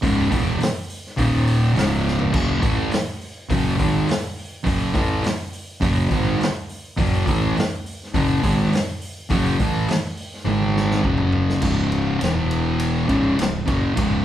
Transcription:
0.03 C#1 C#2 G#2 C#3, kick, open hi-hat
0.31 E1 E2 B2 E3, kick, open hi-hat
0.60 muted distorted electric guitar stroke, muted fingered electric bass stroke, snare, open hi-hat
0.90 open hi-hat
1.07 snare
1.17 D#1 D#2 A#2 D#3, kick, open hi-hat
1.47 open hi-hat
1.74 C#1 C#2 G#2 C#3, open hi-hat
1.79 snare
2.08 snare
2.19 floor tom
2.32 F#1 F#2 C#3 F#3, kick, crash
2.61 A1 A2 E3 A3, kick, open hi-hat
2.91 muted distorted electric guitar stroke, muted fingered electric bass stroke, snare, open hi-hat
3.21 open hi-hat
3.49 F#1 F#2 C#3 F#3, kick, open hi-hat
3.78 G#1 G#2 D#3 G#3, kick, open hi-hat
4.08 muted distorted electric guitar stroke, muted fingered electric bass stroke, snare, open hi-hat
4.37 open hi-hat
4.64 F#1 F#2 C#3 F#3, kick, open hi-hat
4.94 A1 A2 E3 A3, kick, open hi-hat
5.23 muted distorted electric guitar stroke, muted fingered electric bass stroke, snare, open hi-hat
5.53 open hi-hat
5.81 F#1 F#2 C#3 F#3, kick, open hi-hat
6.11 G#1 G#2 D#3 G#3, kick, open hi-hat
6.39 muted distorted electric guitar stroke, muted fingered electric bass stroke, snare, open hi-hat
6.69 open hi-hat
6.97 F#1 F#2 C#3 F#3, kick, open hi-hat
7.26 A1 A2 E3 A3, kick, open hi-hat
7.57 muted distorted electric guitar stroke, muted fingered electric bass stroke, snare, open hi-hat
7.86 open hi-hat
8.03 snare
8.14 F#1 F#2 C#3 F#3, kick, open hi-hat
8.42 G#1 G#2 D#3 G#3, kick, open hi-hat
8.72 muted distorted electric guitar stroke, muted fingered electric bass stroke, snare, open hi-hat
9.01 open hi-hat
9.30 F#1 F#2 C#3 F#3, kick, open hi-hat
9.59 A1 A2 E3 A3, kick, open hi-hat
9.88 muted fingered electric bass stroke, muted distorted electric guitar stroke, snare, open hi-hat
10.17 open hi-hat
10.34 snare
10.45 G#1 G#2 D#3 G#3, high tom
10.59 high tom
10.77 snare
10.91 snare
11.04 F#1 F#2 C#3 F#3, kick
11.18 mid tom
11.32 floor tom
11.50 snare
11.62 C#1 C#2 G#2 C#3, kick, crash
11.92 ride
12.20 E1 E2 B2 E3, snare, ride
12.51 ride
12.80 ride
13.08 C#1 C#2 G#2 C#3, kick, ride
13.37 C#1 C#2 G#2, ride
13.42 snare
13.66 F#1 F#2 C#3 F#3, kick, ride
13.95 C#1 C#2 G#2 C#3, kick, ride

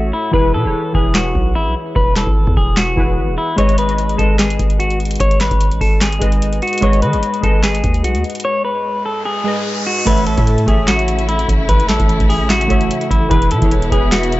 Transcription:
Already playing: A1 A3 F#4 A4 C#5 E5
0.13 E4
0.31 E1 E3 E4 G#4 B4, kick
0.54 B2 A4
0.63 E1 E3 E4 G#4 C#5
0.92 E1 E3 E4 G#4 B4, kick
1.15 F#4, snare, clap
1.35 B1, kick
1.55 G#1 E4
1.66 B1
1.96 E1 B4, kick
2.16 A4, snare, clap
2.27 G#1, kick
2.47 E2, kick
2.57 E1 G#4, kick
2.77 F#4, snare, clap
2.96 E1 E3 E4 G#4 B4, kick
3.18 G#1
3.28 E1
3.38 E4
3.56 G#1 G#3 G#4 B4 C#5 D#5, kick, closed hi-hat
3.69 closed hi-hat
3.78 B4, closed hi-hat
3.87 G#3 G#4 B4 D#5, closed hi-hat
3.98 closed hi-hat
4.09 closed hi-hat
4.16 G#1 G#3 G#4 A4 B4 D#5, kick, closed hi-hat
4.39 G#4, snare, clap, closed hi-hat
4.50 closed hi-hat
4.59 G#1, kick, closed hi-hat
4.70 closed hi-hat
4.80 F#4, closed hi-hat
4.90 closed hi-hat
5.00 closed hi-hat
5.05 closed hi-hat
5.11 closed hi-hat
5.16 closed hi-hat
5.20 G#1 C#5, kick, closed hi-hat
5.31 closed hi-hat
5.40 B4, snare, clap, closed hi-hat
5.51 G#1, kick, closed hi-hat
5.61 closed hi-hat
5.72 A1, closed hi-hat
5.81 G#1 A4, kick, open hi-hat
6.01 G#4, snare, clap, closed hi-hat
6.12 closed hi-hat
6.19 G#1 G#3 G#4 B4 D#5, kick, closed hi-hat
6.32 closed hi-hat
6.42 closed hi-hat
6.53 closed hi-hat
6.62 F#4, closed hi-hat
6.68 closed hi-hat
6.73 closed hi-hat
6.78 G#3, closed hi-hat
6.82 G#1 G#4 B4 C#5 D#5, kick, closed hi-hat
6.93 closed hi-hat
7.02 D#3 B4, closed hi-hat
7.11 G#1 G#3 G#4 B4 D#5, closed hi-hat
7.23 closed hi-hat
7.34 closed hi-hat
7.41 G#1 G#3 G#4 A4 B4 D#5, kick, closed hi-hat
7.63 G#4, snare, clap, closed hi-hat
7.75 closed hi-hat
7.84 D#2, kick, closed hi-hat
7.94 closed hi-hat
8.04 B1 F#4, closed hi-hat
8.15 D#2, closed hi-hat
8.24 closed hi-hat
8.30 closed hi-hat
8.35 closed hi-hat
8.40 closed hi-hat
8.45 C#5, riser
8.65 B4
9.06 A4
9.25 G#4
9.44 G#3 G#4 B4 D#5
9.87 F#4
10.05 A1 C#3 E3 A3 E4 A4 B4 C#5 E5, kick, closed hi-hat, crash
10.18 closed hi-hat
10.27 A4, closed hi-hat
10.35 A2 A3 A4 C#5 E5, kick, closed hi-hat
10.47 closed hi-hat
10.58 closed hi-hat
10.66 A1 A3 G#4 A4 C#5 E5, kick, closed hi-hat
10.88 F#4, snare, clap, closed hi-hat
10.99 closed hi-hat
11.08 closed hi-hat
11.19 closed hi-hat
11.29 E4, closed hi-hat
11.39 closed hi-hat
11.49 A1, kick, closed hi-hat
11.69 A1 B4, kick, closed hi-hat
11.80 closed hi-hat
11.89 A4, snare, clap, closed hi-hat
12.00 A1, kick, closed hi-hat
12.09 closed hi-hat
12.20 A1, kick, closed hi-hat
12.29 G#4, open hi-hat
12.50 F#4, snare, clap, closed hi-hat
12.61 closed hi-hat
12.68 A1 A3 A4 C#5 E5, kick, closed hi-hat
12.81 closed hi-hat
12.91 closed hi-hat
13.01 closed hi-hat
13.11 A1 E4, kick, closed hi-hat
13.29 E1 B2 E3 B3 E4 G#4 B4, kick, closed hi-hat
13.42 closed hi-hat
13.51 B2 A4, closed hi-hat
13.61 E1 E3 E4 G#4 C#5, kick, closed hi-hat
13.71 closed hi-hat
13.82 closed hi-hat
13.90 E1 E3 E4 G#4 B4, kick, closed hi-hat
14.12 F#4, snare, clap, closed hi-hat
14.23 closed hi-hat
14.32 closed hi-hat

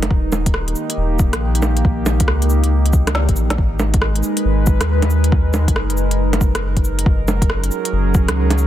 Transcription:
Already playing: G#3 D#4 A#4 B4
0.03 closed hi-hat, low bongo
0.11 D#1 D#3, kick
0.30 G4, low bongo, cabasa
0.42 A#3
0.46 kick, closed hi-hat
0.54 cross-stick
0.68 closed hi-hat
0.76 cabasa
0.90 closed hi-hat
0.98 D#1
1.19 kick, cabasa
1.33 A#1, cross-stick, closed hi-hat
1.55 closed hi-hat
1.62 low bongo, cabasa
1.77 closed hi-hat
1.85 kick
2.06 low bongo, cabasa
2.20 C#2, kick, closed hi-hat
2.28 cross-stick
2.42 closed hi-hat
2.50 cabasa
2.64 closed hi-hat
2.86 closed hi-hat
2.93 kick, cabasa
3.07 cross-stick, closed hi-hat, low bongo
3.15 snare
3.29 G1, kick, closed hi-hat
3.36 A#1, cabasa
3.50 snare, closed hi-hat, low bongo
3.58 G#1 G#3, kick
3.76 A#4, low bongo, cabasa
3.90 B4, kick, closed hi-hat
4.02 cross-stick
4.16 closed hi-hat
4.23 cabasa
4.37 closed hi-hat
4.45 G#1
4.67 kick, cabasa
4.81 D#2, cross-stick, closed hi-hat, low bongo
5.02 closed hi-hat, low bongo
5.10 cabasa
5.24 closed hi-hat
5.32 kick
5.54 low bongo, cabasa
5.68 F#1, kick, closed hi-hat
5.76 cross-stick
5.90 closed hi-hat
5.97 cabasa
6.11 closed hi-hat
6.33 closed hi-hat, low bongo
6.41 kick, cabasa
6.55 cross-stick, closed hi-hat
6.77 kick, closed hi-hat
6.85 cabasa
6.99 closed hi-hat
7.06 F#1 F#3, kick
7.26 C#4 G#4, low bongo, cabasa
7.42 kick, closed hi-hat
7.50 cross-stick
7.64 closed hi-hat
7.71 cabasa
7.85 closed hi-hat
7.93 F#1
8.14 kick, cabasa
8.28 C#2, cross-stick, closed hi-hat, low bongo
8.50 closed hi-hat, low bongo
8.58 cabasa

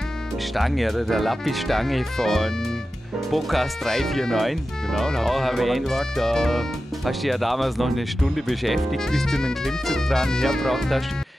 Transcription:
0.01 A#1 D#4, kick, ride
0.31 G#3 C#4 F4 A#4, hi-hat pedal, ride
0.50 ride
0.60 D#2, kick, ride
0.89 cross-stick, hi-hat pedal, ride
1.08 F3 C4 D#4 F4 G#4, ride
1.18 G#1 D#4, kick, ride
1.38 D4
1.48 F3 C4 D#4 G#4, hi-hat pedal, ride
1.65 G1 G4, ride
1.76 C2 F4, kick
1.97 G#4
2.06 C5, cross-stick, hi-hat pedal, ride
2.23 F3 G#3 D#4 F4 D#5, muted upright bass stroke
2.34 F2 D5, kick, ride
2.65 hi-hat pedal, ride
2.93 A#1, kick, ride
3.12 G#3 B3 D4 A#4
3.23 cross-stick, hi-hat pedal, ride
3.33 snare
3.41 snare, ride
3.52 D#2 A#4, kick, ride
3.70 ride
3.81 C5, snare, hi-hat pedal, ride
3.99 F3 D4 D#4 G4 A#4, kick, ride
4.10 A#1 G4, kick
4.29 F3 D4 D#4 F4
4.39 cross-stick, hi-hat pedal, ride
4.57 muted upright bass stroke, kick, ride
4.68 D2 A4, kick, ride
4.88 F3 C4 D4 A4
4.98 B4, hi-hat pedal, ride
5.16 A4, ride
5.27 G1 G4, kick, ride
5.56 G3 B3 F4 B4, cross-stick, hi-hat pedal, ride
5.75 ride
5.85 C2 D5, kick, ride
6.15 D#5, hi-hat pedal, ride
6.33 D#3 C4 D4 A#4 D5, ride
6.44 D#2 A#4, kick, ride
6.73 D2, cross-stick, hi-hat pedal, ride
6.92 snare
7.02 G2 F3 A#3 C#4 G4, kick, ride
7.32 hi-hat pedal, ride
7.49 muted upright bass stroke, ride
7.60 C2, snare
7.79 E3 A#3 C4 G4, high tom
7.90 F#2, hi-hat pedal, high tom
8.08 floor tom
8.19 F2, kick, crash
8.37 muted upright bass stroke
8.48 C2, kick, hi-hat pedal, ride
8.67 G#3 D#4 F4 G4 C5, ride
8.77 D#2, kick, ride
8.98 G#4
9.06 C#2 C5, kick, hi-hat pedal, ride
9.25 A#4, kick
9.35 B1 B4, kick, ride
9.55 C#5
9.64 A1 D#5, kick, hi-hat pedal, ride
9.83 A3 D#4 F4 F#4 B4 F5, snare, ride
9.94 C#2 D#5, kick, ride
10.14 C#5
10.23 B1 B4, kick, hi-hat pedal, ride
10.41 A#3 C#4 D#4 G#4 A#4 C#5, ride
10.52 A#1 G#4, kick, ride
10.72 F4
10.81 C2 C4, kick, hi-hat pedal, ride
11.00 C#4, ride
11.10 C#2, kick, ride

